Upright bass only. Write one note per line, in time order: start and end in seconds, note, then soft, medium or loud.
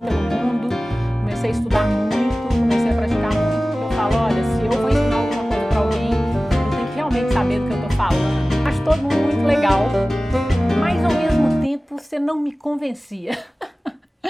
0.11 0.29 D#2 medium
0.91 1.28 A#1 medium
1.31 1.49 A#1 medium
1.49 1.59 D#2 medium
1.71 1.89 G#1 medium
2.51 2.88 D#2 medium
2.90 3.09 D#2 medium
3.10 3.20 G#1 medium
3.30 3.49 A1 medium
4.11 4.48 D2 medium
4.51 4.70 A1 medium
4.71 4.80 A1 medium
4.91 5.09 G1 medium
5.71 6.08 D2 medium
6.11 6.29 D2 medium
6.31 6.40 G1 medium
6.51 6.69 D2 loud
7.31 7.68 G1 medium
7.71 7.89 D2 medium
7.90 8.00 G1 medium
8.10 8.66 C2 loud
8.70 8.80 G2 medium
8.90 9.27 G2 medium
9.30 9.48 G2 medium
9.70 10.26 A#1 loud
10.30 10.39 F2 medium
10.50 10.87 F2 medium
10.89 11.08 F2 medium
11.30 11.68 D#2 loud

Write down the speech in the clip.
pelo mundo, comecei a estudar muito, comecei a praticar muito, porque eu falo, olha, se eu vou ensinar alguma coisa para alguém, eu tenho que realmente saber do que eu tô falando. Acho todo mundo muito legal, mas ao mesmo tempo você não me convencia.